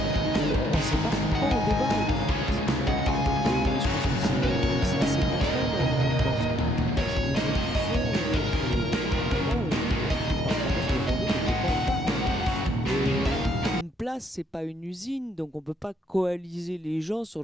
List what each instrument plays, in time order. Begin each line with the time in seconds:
Already playing: distorted electric guitar G#2 D#3, overdriven electric guitar G#2 D#3 G#3 B3 D#4, lead electric guitar B4 D#5
0.15 picked electric bass G#1, distorted electric guitar G#2 D#3, kick
0.25 distorted electric guitar G#2 D#3
0.34 picked electric bass G#1, distorted electric guitar G#2 D#3, snare, china
0.54 distorted electric guitar G#2 D#3, kick
0.65 distorted electric guitar G#2 D#3
0.73 picked electric bass G#1, overdriven electric guitar G#2 D#3 G#3 C4 D#4, distorted electric guitar G#2 D#3 G#3, kick, crash, china
0.92 picked electric bass G#1, distorted electric guitar G#2 D#3, kick
1.03 distorted electric guitar G#2 D#3
1.11 picked electric bass G#1, distorted electric guitar G#2 D#3, snare, china
1.31 picked electric bass G#1, distorted electric guitar G#2 D#3, lead electric guitar D#5 F#5, kick
1.42 distorted electric guitar G#2 D#3
1.51 picked electric bass G#1, distorted electric guitar G#2 D#3, lead electric guitar D#5 G#5, kick, china
1.70 picked electric bass G#2, distorted electric guitar G#2 D#3, kick
1.79 distorted electric guitar G#2 D#3
1.89 picked electric bass G#1, distorted electric guitar G#2 D#3, snare, china
2.09 picked electric bass G#1, distorted electric guitar G#2 D#3, lead electric guitar C#5 F5, kick
2.20 distorted electric guitar G#2 D#3
2.28 picked electric bass C#2, distorted electric guitar C#3 G#3 C#4, overdriven electric guitar C#3 G#3 C#4 F4 G#4, kick, china
2.48 picked electric bass C#2, distorted electric guitar C#3 G#3, kick
2.58 distorted electric guitar C#3 G#3
2.67 picked electric bass C#2, distorted electric guitar C#3 G#3, snare, china
2.87 picked electric bass C#2, distorted electric guitar C#3 G#3, lead electric guitar D#5 F#5, kick
2.97 distorted electric guitar C#3 G#3
3.06 picked electric bass C#2, distorted electric guitar C#3 G#3, lead electric guitar F5 G#5, kick, china
3.26 picked electric bass C#2, distorted electric guitar C#3 G#3, kick
3.36 distorted electric guitar C#3 G#3
3.44 picked electric bass C#2, distorted electric guitar C#3 G#3, snare, china
3.65 distorted electric guitar C#3 G#3, lead electric guitar C#5 F5, kick
3.76 distorted electric guitar C#3 G#3
3.84 picked electric bass F#1, overdriven electric guitar F#2 C#3 F#3 A#3 C#4 F#4, distorted electric guitar F#2 C#3 F#3, kick, china, crash
4.04 picked electric bass F#1, distorted electric guitar F#2 C#3, kick
4.15 distorted electric guitar F#2 C#3
4.22 picked electric bass F#1, distorted electric guitar F#2 C#3, snare, china
4.43 picked electric bass F#1, distorted electric guitar F#2 C#3, lead electric guitar A#4 C#5, kick
4.54 distorted electric guitar F#2 C#3
4.63 picked electric bass F#1, distorted electric guitar F#2 C#3, kick, china
4.82 picked electric bass F#2, distorted electric guitar F#2 C#3, kick
4.93 distorted electric guitar F#2 C#3
5.01 picked electric bass F#1, distorted electric guitar F#2 C#3, lead electric guitar A#4 D#5, snare, china
5.21 picked electric bass F1, distorted electric guitar F#2 C#3, kick
5.33 distorted electric guitar F#2 C#3
5.41 picked electric bass D#1, overdriven electric guitar D#2 A#2 D#3 F#3 A#3 D#4, distorted electric guitar D#2 A#2 D#3, lead electric guitar A#4 D#5, kick, snare
5.60 picked electric bass D#1, distorted electric guitar D#2 A#2
5.72 distorted electric guitar D#2 A#2
5.79 picked electric bass D#1, distorted electric guitar D#2 A#2, high tom
5.98 picked electric bass D#1, distorted electric guitar D#2 A#2, high tom
6.11 distorted electric guitar D#2 A#2
6.19 picked electric bass D#1, distorted electric guitar D#2 A#2, kick, mid tom
6.38 picked electric bass D#1, distorted electric guitar D#2 A#2
6.49 distorted electric guitar D#2 A#2
6.56 picked electric bass D#1, distorted electric guitar D#2 A#2, floor tom
6.78 distorted electric guitar D#2 A#2, floor tom
6.88 distorted electric guitar D#2 A#2
6.96 picked electric bass D#1, distorted electric guitar D#2 A#2 D#3, lead electric guitar C#5, kick, open hi-hat
7.16 picked electric bass D#1, distorted electric guitar D#2 A#2, kick
7.34 picked electric bass A#1, distorted electric guitar A#2 F3 A#3, lead electric guitar D#5, snare, open hi-hat
7.55 picked electric bass F1, distorted electric guitar F2 C3 F3, kick
7.74 picked electric bass F#1, distorted electric guitar F#2 C#3 F#3, lead electric guitar D#5, kick, open hi-hat
7.94 picked electric bass D#1, distorted electric guitar D#2 A#2, lead electric guitar C#5, kick
8.13 picked electric bass D#1, distorted electric guitar D#2 A#2 D#3, snare, open hi-hat
8.32 picked electric bass G#1, distorted electric guitar G#2 D#3 G#3, lead electric guitar A#4, kick
8.53 picked electric bass D#1, distorted electric guitar D#2 A#2 D#3, kick, open hi-hat
8.73 picked electric bass D#1, distorted electric guitar D#2 A#2, kick
8.92 picked electric bass A#1, distorted electric guitar A#2 F3 A#3, snare, open hi-hat
9.12 picked electric bass F1, distorted electric guitar F2 C3 F3, kick
9.31 picked electric bass F#1, distorted electric guitar F#2 C#3 F#3, kick, open hi-hat
9.51 picked electric bass D#1, distorted electric guitar D#2 A#2, kick
9.71 picked electric bass D#1, distorted electric guitar D#2 A#2 D#3, snare, open hi-hat
9.90 picked electric bass G#1, distorted electric guitar G#2 D#3 G#3, kick
10.10 picked electric bass D#1, distorted electric guitar D#2 A#2 D#3, lead electric guitar D#5, kick, open hi-hat
10.30 picked electric bass D#1, distorted electric guitar D#2 A#2, kick
10.49 picked electric bass A#1, distorted electric guitar A#2 F3 A#3, lead electric guitar C#5, snare, open hi-hat
10.69 picked electric bass F1, distorted electric guitar F2 C3 F3, kick
10.88 picked electric bass F#1, distorted electric guitar F#2 C#3 F#3, lead electric guitar C#5, kick, open hi-hat
11.07 picked electric bass D#1, distorted electric guitar D#2 A#2, lead electric guitar D#5, kick
11.27 picked electric bass D#1, distorted electric guitar D#2 A#2 D#3, snare, open hi-hat
11.46 picked electric bass G#1, distorted electric guitar G#2 D#3 G#3, lead electric guitar F#5, kick
11.67 picked electric bass D#1, distorted electric guitar D#2 A#2 D#3, kick, open hi-hat
11.87 picked electric bass D#1, distorted electric guitar D#2 A#2, kick
12.07 picked electric bass A#1, distorted electric guitar A#2 F3 A#3, snare, open hi-hat
12.26 picked electric bass F1, distorted electric guitar F2 C3 F3, kick
12.45 picked electric bass F#1, distorted electric guitar F#2 C#3 F#3, kick, open hi-hat
12.66 picked electric bass D#1, distorted electric guitar D#2 A#2, kick
12.85 picked electric bass B1, distorted electric guitar B2 F#3 B3, snare
13.05 picked electric bass C#2, distorted electric guitar C#3 G#3 C#4, floor tom
13.24 picked electric bass D#1, distorted electric guitar D#2 A#2 D#3, lead electric guitar F5, kick, open hi-hat
13.44 picked electric bass D#1, distorted electric guitar D#2 A#2, kick
13.63 picked electric bass A#1, distorted electric guitar A#2 F3 A#3, lead electric guitar F#5, snare, open hi-hat